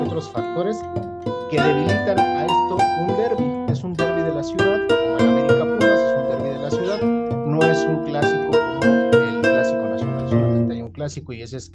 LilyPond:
<<
  \new Staff \with { instrumentName = "Resonator guitar played with a steel bar" } { \time 12/8 \key c \major \tempo 4. = 66 g'8 r2 g'8 d''8 g''8 bes''8 g''4 r8 | r8 g'8 r8 g'8 bes'8 c''8 bes'8 c''2 r8 | r8 g'8 r8 g'8 bes'8 c''8 bes'8 c''2 r8 | }
  \new Staff \with { instrumentName = "Steel-string acoustic guitar" } { \time 12/8 \key c \major << { r8 f'4. b'8 b4 f'4. b'8 b8 | r8 e'4. e'8 bes4 e'4. bes'8 bes8~ | bes8 e'4. e'8 bes4 e'2~ e'8 | } \\ { g,4 r8 g4 r8 g,4 r8 g4 r8 | c4 r8 g4 r8 c4 r8 g4 r8 | c4 r8 g4 r8 c4 r8 c8 bes,8 r8 | } >> }
>>